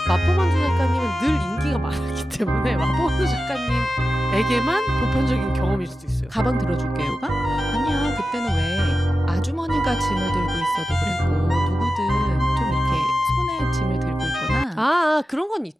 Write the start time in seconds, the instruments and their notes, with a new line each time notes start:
0.05 fingered electric bass F2, tonewheel organ C4 F4 G#4 C5, harmonica D#5
0.22 fingered electric bass F2
0.39 harmonica A#4
0.55 harmonica C5
0.67 fingered electric bass F2, harmonica A#4
0.99 harmonica F4
1.27 fingered electric bass D2
1.56 fingered electric bass D2, tonewheel organ C4 F4 G#4 D5
2.46 fingered electric bass C2, tonewheel organ C4 D#4 G4 C5
2.63 fingered electric bass C2
2.79 harmonica C6
2.93 harmonica A#5
3.07 fingered electric bass C2, harmonica G5
3.24 harmonica F#5
3.39 harmonica F5
3.55 harmonica D#5
3.68 fingered electric bass B1, harmonica C5
3.97 fingered electric bass B1, tonewheel organ C4 D#4 G4 C5, harmonica C5
4.87 fingered electric bass C2, tonewheel organ C4 D#4 G4 C5
5.03 fingered electric bass C2
5.48 fingered electric bass C2
6.08 fingered electric bass B1
6.37 fingered electric bass B1, tonewheel organ C4 D#4 G4 C5
6.99 harmonica C6
7.28 fingered electric bass G1, tonewheel organ B3 D4 F4 A#4, harmonica B5
7.44 fingered electric bass G1, harmonica A#5
7.60 harmonica G5
7.76 harmonica A#5
7.88 fingered electric bass G1, harmonica G5
8.05 harmonica F5
8.19 harmonica B4
8.35 harmonica F5
8.48 fingered electric bass F1, harmonica G5
8.78 fingered electric bass F1, tonewheel organ B3 D4 F4 A#4
9.68 fingered electric bass G1, tonewheel organ B3 D4 F4 A#4, harmonica B5
9.85 fingered electric bass G1, harmonica G5
10.01 harmonica B5
10.18 harmonica G5
10.29 fingered electric bass G1, harmonica B5
10.48 harmonica G5
10.62 harmonica B5
10.78 harmonica G5
10.89 fingered electric bass F1, harmonica F5
11.18 fingered electric bass F1, tonewheel organ B3 D4 F4 G4
11.51 harmonica B5
11.81 harmonica B5
11.96 harmonica A#5
12.08 fingered electric bass C2, tonewheel organ C4 D#4 G4 C5, harmonica C6
12.25 fingered electric bass C2
12.40 harmonica C6
12.57 harmonica A#5
12.69 fingered electric bass C2, harmonica C6
13.29 fingered electric bass B1
13.59 fingered electric bass B1, tonewheel organ C4 D#4 G4 C5
14.21 harmonica G5
14.37 harmonica D#5
14.48 fingered electric bass C2, tonewheel organ C4 D#4 G4 C5, harmonica C5